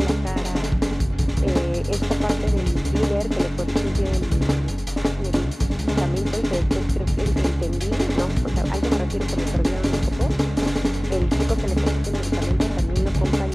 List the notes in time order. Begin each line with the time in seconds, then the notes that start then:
Already playing: C#2
0.08 snare, closed hi-hat
0.27 F#1, closed hi-hat
0.36 snare
0.45 closed hi-hat
0.55 snare
0.63 snare, closed hi-hat
0.72 kick
0.82 snare, closed hi-hat
0.91 snare
1.00 F#1, kick, closed hi-hat
1.18 kick, closed hi-hat
1.28 snare
1.37 C#2, kick, closed hi-hat
1.47 snare
1.55 snare, closed hi-hat
1.74 F#1, closed hi-hat
1.84 closed hi-hat
1.92 F#1, closed hi-hat
2.02 snare
2.11 snare, closed hi-hat
2.20 snare
2.29 snare, closed hi-hat
2.39 snare
2.47 B1, kick, closed hi-hat
2.56 snare
2.66 F#1, kick, closed hi-hat
2.75 snare
2.84 C#2, closed hi-hat
2.95 snare
3.03 snare, closed hi-hat
3.20 F#1, closed hi-hat
3.31 snare
3.39 snare, closed hi-hat
3.58 closed hi-hat
3.68 snare
3.76 snare, closed hi-hat
3.85 snare
3.95 F#1, kick, closed hi-hat
4.04 snare
4.12 kick, closed hi-hat
4.22 snare
4.31 C#2, kick, closed hi-hat
4.41 snare
4.49 snare, closed hi-hat
4.68 F#1, closed hi-hat
4.78 closed hi-hat
4.87 F#1, closed hi-hat
4.96 snare
5.05 snare, closed hi-hat
5.24 closed hi-hat
5.33 snare, closed hi-hat
5.42 C#2
5.51 closed hi-hat
5.60 F#1, kick, closed hi-hat
5.70 snare
5.79 C#2, closed hi-hat
5.88 snare
5.97 snare, closed hi-hat
6.16 F#1, closed hi-hat
6.25 snare
6.33 closed hi-hat
6.43 snare
6.53 snare, closed hi-hat
6.62 kick
6.71 snare, closed hi-hat
6.80 snare
6.89 F#1, kick, closed hi-hat
7.07 kick, closed hi-hat
7.18 snare
7.26 C#2, kick, closed hi-hat
7.36 snare
7.44 snare, closed hi-hat
7.62 F#1, closed hi-hat
7.73 closed hi-hat
7.81 F#1, closed hi-hat
7.92 snare
8.00 snare, closed hi-hat
8.09 snare
8.18 snare, closed hi-hat
8.28 snare
8.36 B1, kick, closed hi-hat
8.46 snare
8.54 F#1, kick, closed hi-hat
8.64 snare
8.73 C#2, closed hi-hat
8.83 snare
8.91 snare, closed hi-hat
9.10 F#1, closed hi-hat
9.20 snare
9.28 closed hi-hat
9.38 snare
9.46 snare, closed hi-hat
9.56 kick
9.65 snare, closed hi-hat
9.75 snare
9.83 F#1, snare, closed hi-hat
9.93 snare, closed hi-hat
10.03 kick, closed hi-hat
10.11 snare
10.21 C#2, kick, closed hi-hat
10.30 snare
10.39 snare, closed hi-hat
10.57 F#1, snare, closed hi-hat
10.62 snare, closed hi-hat
10.66 snare, closed hi-hat
10.76 F#1, snare, closed hi-hat
10.85 snare, closed hi-hat
10.94 closed hi-hat
11.03 snare
11.12 snare, closed hi-hat
11.22 kick
11.31 C#2, snare, closed hi-hat
11.39 snare, closed hi-hat
11.49 F#1, kick, closed hi-hat
11.58 snare
11.68 C#2, closed hi-hat
11.77 snare
11.86 snare, closed hi-hat
12.04 F#1, closed hi-hat
12.13 snare
12.23 closed hi-hat
12.32 snare
12.41 snare, closed hi-hat
12.51 kick
12.60 snare, closed hi-hat
12.70 snare
12.78 F#1, kick, closed hi-hat
12.96 kick, closed hi-hat
13.06 snare
13.14 C#2, kick, closed hi-hat
13.24 snare
13.33 snare, closed hi-hat